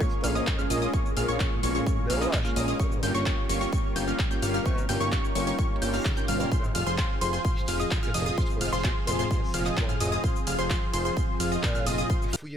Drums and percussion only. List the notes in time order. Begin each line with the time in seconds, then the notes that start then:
0.00 kick, cabasa
0.24 open hi-hat, cabasa
0.36 cabasa
0.47 kick, clap, cabasa
0.59 cabasa
0.70 open hi-hat, cabasa
0.82 cabasa
0.93 kick, cabasa
1.06 cabasa
1.17 open hi-hat, cabasa
1.29 cabasa
1.40 kick, clap, cabasa
1.63 open hi-hat, cabasa
1.76 cabasa
1.87 kick, cabasa
2.10 open hi-hat, cabasa
2.21 clap, cabasa
2.33 kick, clap, cabasa
2.45 cabasa
2.56 open hi-hat, cabasa
2.69 cabasa
2.80 kick, cabasa
2.92 cabasa
3.03 open hi-hat, cabasa
3.15 cabasa
3.26 kick, clap, cabasa
3.49 open hi-hat, cabasa
3.62 cabasa
3.73 kick, cabasa
3.96 open hi-hat, cabasa
4.08 cabasa
4.19 kick, clap, cabasa
4.31 cabasa
4.42 open hi-hat, cabasa
4.55 cabasa
4.66 kick, cabasa
4.78 cabasa
4.89 open hi-hat, cabasa
5.01 cabasa
5.12 kick, clap, cabasa
5.24 cabasa
5.35 open hi-hat, cabasa
5.47 open hi-hat, cabasa
5.59 kick, cabasa
5.82 open hi-hat, cabasa
5.93 clap, cabasa
6.05 kick, clap, cabasa
6.17 cabasa
6.28 open hi-hat, cabasa
6.41 cabasa
6.52 kick, cabasa
6.64 cabasa
6.75 open hi-hat, ride, cabasa
6.87 cabasa
6.98 kick, clap, cabasa
7.21 open hi-hat, ride, cabasa
7.34 cabasa
7.45 kick, cabasa
7.68 open hi-hat, ride, cabasa
7.80 cabasa
7.91 kick, clap, cabasa
8.03 cabasa
8.14 open hi-hat, ride, cabasa
8.27 cabasa
8.38 kick, cabasa
8.50 cabasa
8.61 open hi-hat, ride, cabasa
8.73 cabasa
8.84 kick, clap, cabasa
9.07 open hi-hat, ride, cabasa
9.20 cabasa
9.31 kick, cabasa
9.54 open hi-hat, ride, cabasa
9.66 clap, cabasa
9.77 kick, clap, cabasa
9.89 cabasa
10.00 open hi-hat, ride, cabasa
10.13 cabasa
10.24 kick, cabasa
10.36 cabasa
10.47 open hi-hat, ride, cabasa
10.59 cabasa
10.70 kick, clap, cabasa
10.94 open hi-hat, ride, cabasa
11.06 cabasa
11.17 kick, cabasa
11.40 open hi-hat, ride, cabasa
11.52 cabasa
11.63 kick, clap, cabasa
11.76 cabasa
11.86 open hi-hat, ride, cabasa
11.99 cabasa
12.10 kick, cabasa
12.22 cabasa
12.33 open hi-hat, ride